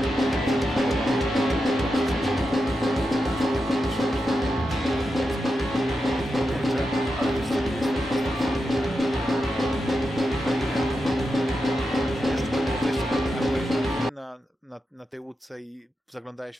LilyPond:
<<
  \new Staff \with { instrumentName = "Lead electric guitar" } { \time 4/4 \key a \mixolydian \tempo 4 = 204 r4 <e' e''>8 <d' d''>4 <cis' cis''>4 <cis' cis''>8~ | <cis' cis''>2~ <cis' cis''>8 r4. | r1 | r1 |
r1 | r1 | r1 | r1 |
r1 | r1 | r1 | r1 | }
  \new Staff \with { instrumentName = "Distorted electric guitar" } { \clef bass \time 4/4 \key a \mixolydian <d, a, d>4 <d, a, d>4 <d, a, d>4 <d, a, d>4 | <a, e a>4 <a, e a>4 <a, e a>4 <a, e a>4 | r1 | r1 |
<a, e a cis' e' a'>2.~ <a, e a cis' e' a'>8 <g, d g b d' g'>8~ | <g, d g b d' g'>2.~ <g, d g b d' g'>8 r8 | <d, a, d a fis'>2.~ <d, a, d a fis'>8 <bes, f bes d' f' bes'>8~ | <bes, f bes d' f' bes'>2.~ <bes, f bes d' f' bes'>8 r8 |
<a, e a cis' e' a'>2.~ <a, e a cis' e' a'>8 <g, d g b d' g'>8~ | <g, d g b d' g'>2.~ <g, d g b d' g'>8 r8 | <d, a, d a fis'>2.~ <d, a, d a fis'>8 <bes, f bes d' f' bes'>8~ | <bes, f bes d' f' bes'>2.~ <bes, f bes d' f' bes'>8 r8 | }
  \new Staff \with { instrumentName = "Distorted electric guitar" } { \clef bass \time 4/4 \key a \mixolydian <d, a, d>2~ <d, a, d>8 <d, a, d>8 <d, a, d>4 | <a, e a>2~ <a, e a>8 <a, e a>8 <a, e a>4 | <a, e a>4 <a, e a>4 <a, e a>4 <a, e a>4 | <a, e a>4 <a, e a>4 <a, e a>4 <a, e a>4 |
<a, e a>4 <a, e>8 r8 <a, e>8 r8 <a, e a>8 r8 | <g, d g>4 <g, d>8 r8 <g, d>8 r8 <g, d g>4 | <d, a, d>4 <d, a,>8 r8 <d, a,>8 r8 <d, a, d>8 r8 | <bes, f bes>4 <bes, f>8 r8 <bes, f>8 r8 <bes, f bes>4 |
<a, e a>4 <a, e>8 r8 <a, e>8 r8 <a, e a>8 r8 | <g, d g>4 <g, d>8 r8 <g, d>8 r8 <g, d g>4 | <d, a, d>4 <d, a,>8 r8 <d, a,>8 r8 <d, a, d>8 r8 | <bes, f bes>4 <bes, f>8 r8 <bes, f>8 r8 <bes, f bes>4 | }
  \new Staff \with { instrumentName = "Overdriven electric guitar" } { \clef bass \time 4/4 \key a \mixolydian <d, a, d a fis'>1 | <a, e a cis' e' a'>1 | <a, e a>4 <a, e a>4 <a, e a>4 <a, e a>4 | <a, e a>4 <a, e a>4 <a, e a>4 <a, e a>4 |
<a, e a>4 <a, e>8 r8 <a, e>8 r8 <a, e a>8 r8 | <g, d g>4 <g, d>8 r8 <g, d>8 r8 <g, d g>4 | <d, a, d>4 <d, a,>8 r8 <d, a,>8 r8 <d, a, d>8 r8 | <bes, f bes>4 <bes, f>8 r8 <bes, f>8 r8 <bes, f bes>4 |
<a, e a>4 <a, e>8 r8 <a, e>8 r8 <a, e a>8 r8 | <g, d g>4 <g, d>8 r8 <g, d>8 r8 <g, d g>4 | <d, a, d>4 <d, a,>8 r8 <d, a,>8 r8 <d, a, d>8 r8 | <bes, f bes>4 <bes, f>8 r8 <bes, f>8 r8 <bes, f bes>4 | }
  \new Staff \with { instrumentName = "Picked electric bass" } { \clef bass \time 4/4 \key a \mixolydian d,,8 d,,8 d,,4 d,,8 a,,8 a,,8 b,,8 | a,,8 a,,8 a,,4 a,,8 e,8 e,8 g,,8 | a,,8 a,,8 a,,8 a,,8 a,,4 a,,4 | a,,8 a,,8 a,,8 a,,8 a,,8 a,,8 a,,8 a,,8 |
a,,8 a,,8 a,,8 e,8 a,,4 a,,8 b,,8 | b,,4 d,8 b,,8 b,,8 b,,8 b,,8 b,,8 | d,,8 d,,8 d,,8 a,,8 d,,4 d,,8 bes,,8 | bes,,4 d,8 bes,,8 bes,,8 bes,,8 bes,,8 bes,,8 |
a,,8 a,,8 a,,8 e,8 a,,4 cis,8 b,,8 | b,,4 d,8 b,,8 b,,8 b,,8 b,,8 b,,8 | d,,8 d,,8 d,,8 a,,8 d,,4 a,,8 bes,,8 | bes,,4 d,8 bes,,8 bes,,8 bes,,8 bes,,8 bes,,8 | }
  \new DrumStaff \with { instrumentName = "Drums" } \drummode { \time 4/4 <bd cymr>8 sn8 <bd cymr>8 sn8 <bd cymr>8 sn8 <bd cymr>8 sn8 | <bd cymr>8 sn8 <bd cymr>8 sn8 <bd cymr>8 sn8 <bd cymr>8 sn8 | <hho bd>8 sn8 <hho bd>8 sn8 <hho bd>8 sn8 <hho bd>8 sn8 | <hho bd>8 sn8 <hho bd>8 sn8 <hho bd>8 sn8 <bd sn>8 tomfh8 |
<cymc bd>8 sn16 bd16 <hho bd>8 sn16 bd16 <hho bd>8 sn8 <hho bd>8 sn8 | <hho bd>8 sn16 bd16 <hho bd>8 sn16 bd16 <hho bd>8 sn8 <hho bd>8 sn8 | <hho bd>8 sn16 bd16 <hho bd>8 sn16 bd16 <hho bd>8 sn8 <hho bd>8 sn8 | <hho bd>8 sn16 bd16 <hho bd>8 sn16 bd16 <hho bd>8 sn8 <hho bd>8 sn8 |
<hho bd>8 sn16 bd16 <hho bd>8 sn16 bd16 <hho bd>8 sn8 <hho bd>8 sn8 | <hho bd>8 sn16 bd16 <hho bd>8 sn16 bd16 <hho bd>8 sn8 <hho bd>8 sn8 | <hho bd>8 sn16 bd16 <hho bd>8 sn16 bd16 <hho bd>8 sn8 <hho bd>8 sn8 | <hho bd>8 sn16 bd16 <hho bd>8 sn16 bd16 <hho bd>8 sn8 <hho bd>8 sn8 | }
>>